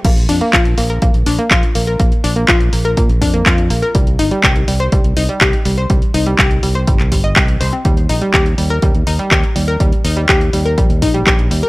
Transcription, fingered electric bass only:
\new Staff \with { instrumentName = "Fingered electric bass" } { \clef bass \time 4/4 \key c \dorian \tempo 4 = 123 bes,,8 f,16 r16 bes,,8 bes,,8 bes,,16 bes,,16 bes,,16 r16 bes,,16 r16 bes,,8 | bes,,16 r16 bes,,8 bes,,8 bes,,8 bes,16 bes,,16 f,8 f,8 bes,,16 r16 | c,8 g,,16 r16 c,8 c,8 c,16 c,16 c,16 r16 c,16 r16 c,8 | c,16 r16 c,8 c,8 c,8 g,,16 c,16 g,,8 c,8 c,16 r16 |
ees,8 bes,,16 r16 ees,8 ees,8 ees,16 ees,16 ees,16 r16 ees,16 r16 ees,8 | ees,16 r16 ees,8 ees,8 ees,8 bes,,16 ees,16 bes,,8 bes,,8 ees,16 r16 | }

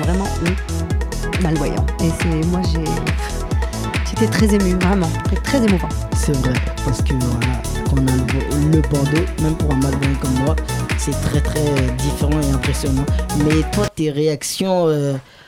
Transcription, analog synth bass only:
\new Staff \with { instrumentName = "Analog synth bass" } { \clef bass \time 4/4 \key e \major \tempo 4 = 138 r8 e,,8 r8 e,8 r8 e,,8 r8 e,,8 | r8 e,,8 r8 e,8 r8 e,,8 r8 e,,8 | r8 a,,8 r8 a,8 r8 a,,8 r8 a,,8 | r8 a,,8 r8 a,8 r8 a,,8 r8 a,,8 |
r8 d,8 r8 d,,8 r8 d,8 r8 d,8 | r8 d,8 r8 d,,8 r8 d,8 r8 d,8 | r8 b,,8 r8 fis,,8 r8 b,,8 r8 b,,8 | r8 b,,8 r8 fis,,8 r8 b,,8 r8 b,,8 | }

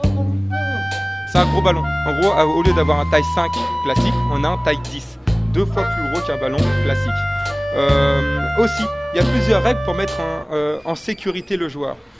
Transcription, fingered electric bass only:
\new Staff \with { instrumentName = "Fingered electric bass" } { \clef bass \time 12/8 \key g \mixolydian \tempo 4. = 46 g,4. d,4. e,4. b,,4. | a,,4. g,,4. d,4. c,4. | }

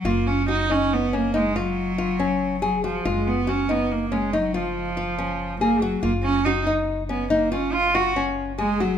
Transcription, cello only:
\new Staff \with { instrumentName = "Cello" } { \time 7/4 \key fis \major \tempo 4 = 140 ais8 cis'8 dis'8 cis'8 b8 ais8 gis8 fis2~ fis8 fis8 eis8 | gis8 b8 cis'8 b8 ais8 gis8 fis8 eis2~ eis8 ais8 fis8 | ais8 cis'8 dis'8 r4 b8 ais8 cis'8 eis'8 fis'8 r4 gis8 fis8 | }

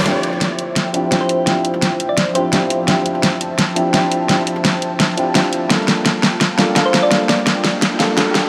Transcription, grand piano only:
\new Staff \with { instrumentName = "Grand piano" } { \time 4/4 \key g \dorian \tempo 4 = 170 <f c' d' e' g'>2~ <f c' d' e' g'>8 <f c' d' e' g'>8 <f c' d' e' g'>4 | <f c' d' e' g'>2~ <f c' d' e' g'>8 <f c' d' e' g'>8 <f c' d' e' g'>4 | <f c' d' e' g'>2~ <f c' d' e' g'>8 <f c' d' e' g'>8 <f c' d' e' g'>4 | <f c' d' e' g'>2~ <f c' d' e' g'>8 <f c' d' e' g'>8 <f c' d' e' g'>4 |
<g bes d' f' a'>2~ <g bes d' f' a'>8 <g bes d' f' a'>8 <g bes d' f' a'>4 | <g bes d' f' a'>2~ <g bes d' f' a'>8 <g bes d' f' a'>8 <g bes d' f' a'>4 | }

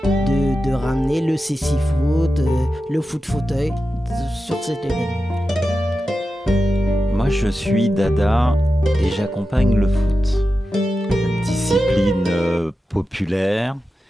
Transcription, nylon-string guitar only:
\new Staff \with { instrumentName = "Nylon-string guitar" } { \time 4/4 \key g \minor \tempo 4 = 76 g4 <g' a' bes'>4 d4 <g' a' bes'>4 | \key bes \major bes8 f'8 bes8 f'8 bes8 f'8 bes8 f'8 | g8 d'8 g'8 g8 g'8 d'8 g'8 d'8 | g8 ees'8 g'8 g8 g'8 ees'8 g'8 ees'8 | }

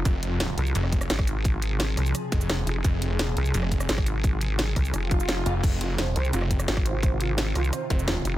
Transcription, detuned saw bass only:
\new Staff \with { instrumentName = "Detuned saw bass" } { \clef bass \time 4/4 \key f \minor \tempo 4 = 172 f,,4. r8 f,,4 r4 | r2 r8 f,,4 r8 | f,,4. r8 f,,4 r4 | r2. r8 f,,8 |
f,,4. r8 f,,4 r4 | r2 r8 f,,4 r8 | }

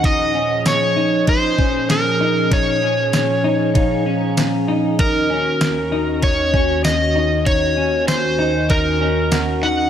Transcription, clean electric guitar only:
\new Staff \with { instrumentName = "Clean electric guitar" } { \time 4/4 \key ees \dorian \tempo 4 = 97 ees'8 des'4 ees'8 ees'8 des'4 ees'8 | ees'8 des'4 ees'8 ees'8 des'4 ees'8 | ees'8 des'4 ees'8 ees'8 des'4 ees'8 | ees'8 des'4 ees'8 ees'8 des'4 ees'8 | }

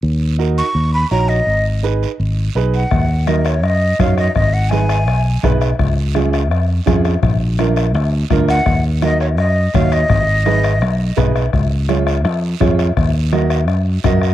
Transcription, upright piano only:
\new Staff \with { instrumentName = "Upright piano" } { \time 4/4 \key ees \minor \tempo 4 = 167 r4 <ees' ges' bes'>8 r4. <ees' ges' des''>8 r8 | r4 <ees' aes' ces''>8 r4. <ees' aes' ces''>8 r8 | r4 <ees' ges' bes'>8 r4. <ees' ges' des''>8 r8 | r4 <ees' aes' ces''>8 r4. <ees' aes' ces''>8 r8 |
r4 <des' f' aes'>8 r4. <des' f' aes'>8 r8 | r4 <d' f' bes'>8 r4. <d' f' bes'>8 r8 | r4 <ees' ges' bes'>8 r4. <ees' ges' des''>8 r8 | r4 <ees' aes' ces''>8 r4. <ees' aes' ces''>8 r8 |
r4 <f' aes' des''>8 r4. <f' aes' des''>8 r8 | r4 <ges' bes' ees''>8 r4. <ges' bes' ees''>8 r8 | }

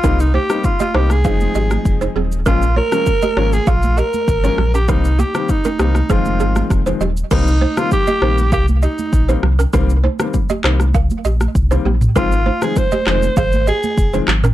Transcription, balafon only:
\new Staff \with { instrumentName = "Balafon" } { \time 4/4 \key c \phrygian \tempo 4 = 99 <ees' bes'>16 r16 <ees' c''>16 r8 <g' ees''>16 <ees' c''>16 r16 <aes' f''>16 r16 <g' ees''>16 r8 <ees' c''>16 <c' aes'>16 r16 | <des' bes'>16 r16 <f' des''>16 r8 <g' ees''>16 <f' des''>16 r16 <aes' f''>16 r16 <g' ees''>16 r8 <f' des''>16 r16 <des' bes'>16 | <ees' bes'>16 r16 <bes g'>16 r8 <des' bes'>16 <bes g'>16 r16 <c' aes'>16 r16 <c' aes'>16 r8 <ees' c''>16 <g' ees''>16 r16 | <ees' bes'>16 r16 <ees' c''>16 r8 <g' ees''>16 <ees' c''>16 r16 <bes' f''>16 r16 <g' ees''>16 r8 <ees' c''>16 r16 <des' bes'>16 |
<ees' bes'>16 r16 <ees' c''>16 r8 <g' ees''>16 <ees' c''>16 r16 <bes' f''>16 r16 <g' ees''>16 r8 <ees' c''>16 <bes g'>16 r16 | <ees' bes'>16 r16 <ees' c''>16 r8 <g' ees''>16 <ees' c''>16 r16 <aes' f''>16 r16 <g' ees''>16 r8 <ees' c''>16 r16 <des' bes'>16 | }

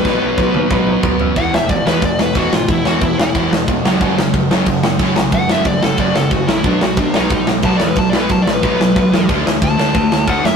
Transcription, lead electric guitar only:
\new Staff \with { instrumentName = "Lead electric guitar" } { \time 4/4 \key e \lydian \tempo 4 = 182 b'2. r4 | fis''8 e''8 d''8 b'8 d''8 b'8 fis'8 eis'8 | e'8 fis'8 e'8 e'4 r4. | r1 |
fis''8 e''8 d''8 a'8 d''8 a'8 fis'8 e'8 | d'8 fis'8 d'8 dis'4 r8 \tuplet 3/2 { a''8 d''8 b'8 } | \tuplet 3/2 { a''8 d''8 b'8 a''8 d''8 b'8 } b'2 | r4 a''2 fis''8 e''8 | }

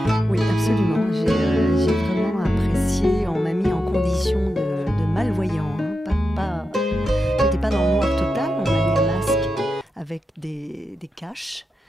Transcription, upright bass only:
\new Staff \with { instrumentName = "Upright bass" } { \clef bass \time 4/4 \key cis \minor \tempo 4 = 98 a,,2 e,2 | fis,,2 cis,2 | gis,,2 dis,4~ dis,16 fis,,16 gis,,16 bis,,16 | cis,2 gis,,2 | }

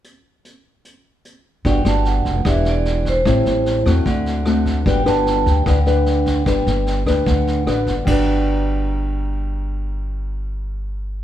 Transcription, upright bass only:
\new Staff \with { instrumentName = "Upright bass" } { \clef bass \time 4/4 \key g \major \tempo 4 = 149 r1 | g,,8 g,,4 f,,8 e,,2 | a,,8 a,,4 e,8 d,2 | g,,8 g,,4 d,8 d,2 |
g,,8 g,,4 d,8 d,4 a,,8 g,,8 | g,,1~ | g,,1 | }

